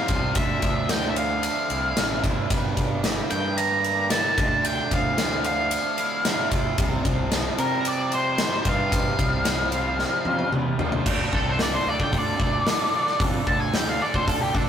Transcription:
Already playing: overdriven electric guitar G3 C4, lead electric guitar F5
0.08 fingered electric bass C2, overdriven electric guitar C3 F3 G3 C4 F4, kick, ride
0.35 fingered electric bass D2, overdriven electric guitar D3 A3 D4 F4, lead electric guitar E5, kick, ride
0.62 fingered electric bass D2, overdriven electric guitar F3, kick, ride
0.89 overdriven electric guitar F3, lead electric guitar G5, snare, ride
1.10 lead electric guitar E5
1.16 overdriven electric guitar A3, lead electric guitar F5, ride
1.43 overdriven electric guitar D4, ride
1.70 fingered electric bass C2, overdriven electric guitar E4, ride
1.96 fingered electric bass A1, overdriven electric guitar A3, snare, ride
2.23 fingered electric bass G1, overdriven electric guitar D3 A3 D4 E4 F4, kick, ride
2.50 fingered electric bass G1, overdriven electric guitar G2 D3 G3 A#3 D4 G4, kick, ride
2.77 fingered electric bass G1, overdriven electric guitar D3, kick, ride
3.04 overdriven electric guitar G3, snare, ride
3.30 fingered electric bass G2, overdriven electric guitar A#3, lead electric guitar G5, ride
3.57 overdriven electric guitar D4, lead electric guitar A#5, ride
3.84 overdriven electric guitar G4, ride
4.10 overdriven electric guitar A#3, lead electric guitar A5, snare, ride
4.38 fingered electric bass D2, overdriven electric guitar D3 A3 D4 F4, kick, ride
4.64 overdriven electric guitar D3, lead electric guitar G5, ride
4.91 fingered electric bass D2, overdriven electric guitar F3, lead electric guitar F5, kick, ride
5.18 overdriven electric guitar F3, snare, ride
5.44 overdriven electric guitar A3, lead electric guitar F5, ride
5.71 overdriven electric guitar D4, ride
5.98 overdriven electric guitar E4, ride
6.25 overdriven electric guitar D3 A3 D4 F4, snare, ride
6.51 fingered electric bass D2, overdriven electric guitar E4, kick, ride
6.78 fingered electric bass C2, overdriven electric guitar C3 F3 G3 C4 F4, kick, ride
7.05 fingered electric bass C2, overdriven electric guitar F3, kick, ride
7.32 overdriven electric guitar F3, snare, ride
7.58 fingered electric bass C3, overdriven electric guitar G3, lead electric guitar A#4, ride
7.85 overdriven electric guitar C4, lead electric guitar D5, ride
8.12 overdriven electric guitar F4, lead electric guitar C5, ride
8.38 overdriven electric guitar G3, snare, ride
8.64 fingered electric bass G2, overdriven electric guitar C3 F3 G3 C4 F4, lead electric guitar F5, kick, ride
8.90 overdriven electric guitar C3 F3 G3 C4 F4, kick, ride
9.19 fingered electric bass C2, overdriven electric guitar F3, kick, ride
9.45 overdriven electric guitar F3, snare, ride
9.72 overdriven electric guitar G3, ride
9.99 overdriven electric guitar C4, snare
10.25 fingered electric bass F2, overdriven electric guitar F4, high tom
10.39 high tom
10.52 fingered electric bass E2, overdriven electric guitar G3, mid tom
10.79 fingered electric bass D2, overdriven electric guitar C3 F3 G3 C4 F4, floor tom
10.92 floor tom
11.05 fingered electric bass D2, overdriven electric guitar D3 D4 F4 A4, kick, crash
11.32 fingered electric bass C2, overdriven electric guitar D3 D4 F4 A4, lead electric guitar A4, kick
11.49 lead electric guitar C5
11.59 overdriven electric guitar D3 D4 F4 A4, lead electric guitar D5, snare, open hi-hat
11.74 lead electric guitar C5
11.86 fingered electric bass D2, overdriven electric guitar D3 D4 F4 A4, lead electric guitar D5
12.00 fingered electric bass D3, lead electric guitar G5, kick
12.12 fingered electric bass D2, overdriven electric guitar D3 D4 F4 A4, kick, open hi-hat
12.18 lead electric guitar D5
12.39 fingered electric bass D2, overdriven electric guitar D3 D4 F4 A4, kick
12.66 overdriven electric guitar D3 D4 F4 A4, snare, open hi-hat
12.94 overdriven electric guitar D3 D4 F4 A4
13.07 snare
13.20 fingered electric bass F2, overdriven electric guitar D3 D4 F4 A4, kick, open hi-hat
13.47 fingered electric bass D2, overdriven electric guitar D3 D4 F4 A4, lead electric guitar A5, kick
13.61 lead electric guitar G#5
13.74 overdriven electric guitar D3 D4 F4 A4, lead electric guitar G5, snare, open hi-hat
13.89 lead electric guitar F5
14.00 overdriven electric guitar D3 D4 F4 A4, lead electric guitar D5
14.14 fingered electric bass D2, lead electric guitar C5, kick
14.27 fingered electric bass D2, overdriven electric guitar D3 D4 F4 A4, lead electric guitar A4, kick, open hi-hat
14.42 lead electric guitar G4
14.54 fingered electric bass A1, overdriven electric guitar D3 D4 F4 A4, lead electric guitar D4, kick

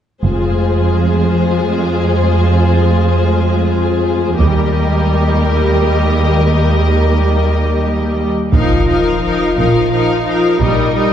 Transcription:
0.23 double bass section F1, cello section F2, viola section G#3 F4, violin section G#4 C5
4.38 cello section D#2, double bass section D#2, viola section G3 G4, violin section A#4 D#5
8.53 double bass section A#1, cello section A#2, viola section F3 D#4, violin section A#4 F5, taiko, impact
8.87 viola section F3 D#4, violin section A#4 F5
9.22 viola section F3 D#4, violin section A#4 F5
9.56 double bass section A#1, cello section A#2, viola section F3 D#4, violin section A#4 F5
9.91 viola section F3 D#4, violin section A#4 F5
10.25 viola section F3 D#4, violin section A#4 F5
10.60 double bass section A#1, cello section A#2, viola section G3 D#4, violin section A#4 D#5
10.94 viola section G3 D#4, violin section A#4 D#5

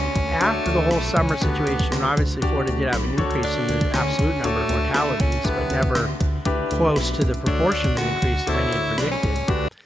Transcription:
Already playing: grand piano D3 D4 F#4 A4 C#5, tenor saxophone C#4
0.16 analog synth bass D2, kick, closed hi-hat
0.40 analog synth bass D2, tenor saxophone A3, grand piano D4 F#4 A4 C#5, closed hi-hat
0.66 analog synth bass D2, closed hi-hat
0.91 analog synth bass B1, tenor saxophone A3, cross-stick, closed hi-hat
1.17 analog synth bass C#2, tenor saxophone C#4, kick, closed hi-hat
1.29 closed hi-hat
1.41 analog synth bass D2, grand piano D3 D4 F#4 G4 B4, tenor saxophone B3, kick, closed hi-hat
1.67 analog synth bass D2, closed hi-hat
1.79 kick, closed hi-hat
1.92 analog synth bass D2, cross-stick, closed hi-hat
2.17 analog synth bass D2, kick, closed hi-hat
2.42 analog synth bass D2, grand piano D4 F#4 G4 D5, kick, closed hi-hat
2.67 analog synth bass D2, closed hi-hat
2.93 analog synth bass B1, cross-stick, closed hi-hat
3.17 analog synth bass D2, grand piano D3 D4 F#4 A4 C#5, kick, closed hi-hat
3.31 closed hi-hat
3.43 tenor saxophone D4, closed hi-hat
3.69 analog synth bass D2, closed hi-hat
3.81 kick, closed hi-hat
3.94 analog synth bass D2, tenor saxophone C#4, cross-stick, closed hi-hat
4.19 analog synth bass D2, kick, closed hi-hat
4.43 analog synth bass D2, tenor saxophone A3, grand piano D4 F#4 A4 C#5, closed hi-hat
4.69 analog synth bass D2, closed hi-hat
4.94 analog synth bass D2, tenor saxophone A3, cross-stick, closed hi-hat
5.20 analog synth bass C#2, tenor saxophone C#4, kick, closed hi-hat
5.32 closed hi-hat
5.44 analog synth bass D2, grand piano D3 D4 E4 G4 B4, tenor saxophone B3, kick, closed hi-hat
5.70 analog synth bass D2, closed hi-hat
5.83 kick, closed hi-hat
5.95 analog synth bass D2, cross-stick, closed hi-hat
6.20 analog synth bass D2, kick, closed hi-hat
6.45 analog synth bass D2, grand piano D4 E4 G4 B4, kick, closed hi-hat
6.71 analog synth bass D2, closed hi-hat
6.96 analog synth bass B1, cross-stick, closed hi-hat
7.21 analog synth bass C#2, kick, closed hi-hat
7.34 closed hi-hat
7.46 analog synth bass D2, grand piano D3 D4 F#4 A4 C#5, tenor saxophone D4, kick, closed hi-hat
7.72 analog synth bass D2, closed hi-hat
7.84 kick, closed hi-hat
7.97 analog synth bass D2, tenor saxophone F#4, cross-stick, closed hi-hat
8.22 analog synth bass D2, kick, closed hi-hat
8.47 analog synth bass D2, grand piano D4 F#4 A4 C5, tenor saxophone E4, closed hi-hat
8.54 grand piano C#5
8.73 analog synth bass D2, closed hi-hat
8.98 analog synth bass B1, tenor saxophone D4, cross-stick, closed hi-hat
9.11 tenor saxophone C#4
9.23 analog synth bass C#2, kick, closed hi-hat
9.36 closed hi-hat
9.48 analog synth bass D2, grand piano D3 D4 F#4 G4 B4, tenor saxophone D4, kick, closed hi-hat

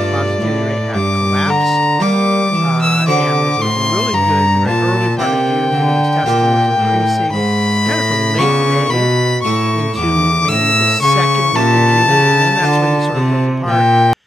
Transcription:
Already playing: harpsichord G2 A3 F4 D5, cello G2, violin D5
0.41 harpsichord A2, cello A2
0.94 harpsichord G2, cello G2, violin D6
1.47 harpsichord D3, cello D3, violin A#5
2.00 harpsichord G3 A#3 G4 D5, cello G3, violin D6
2.53 harpsichord E3, cello E3
2.82 violin E6
3.07 harpsichord D3 C4 F#4 D5, cello D3, violin D6
3.59 harpsichord A2, cello A2, violin C6
4.13 harpsichord G2, cello G2, violin A#5
4.66 harpsichord A#2, cello A#2, violin A5
5.19 harpsichord C3 A#3 G4 D5, cello C3, violin G5
5.72 harpsichord D3, cello D3
6.26 harpsichord A#2 A#3 G4 D5, cello A#2
6.79 cello A2, harpsichord A2
7.32 cello G#2, harpsichord G#2, violin B5
7.86 cello A2, harpsichord A2
8.38 cello C#3, harpsichord C#3 B3 F4 D5, violin C#6
8.90 cello B2, harpsichord B2, violin B5
9.42 harpsichord A2 A3 E4 E5, cello A2, violin C#6
9.97 harpsichord E2, cello E2, violin D6
10.48 harpsichord A2, cello A2, violin E6
11.02 harpsichord C#3, cello C#3, violin C#6
11.55 harpsichord A#2 C#4 G4 E5, cello A#2, violin A5
12.09 cello C#3, harpsichord C#3
12.62 cello D3, harpsichord D3 D4 F4 D5
13.15 harpsichord C3, cello C3
13.67 cello A#2, harpsichord A#2, violin G5

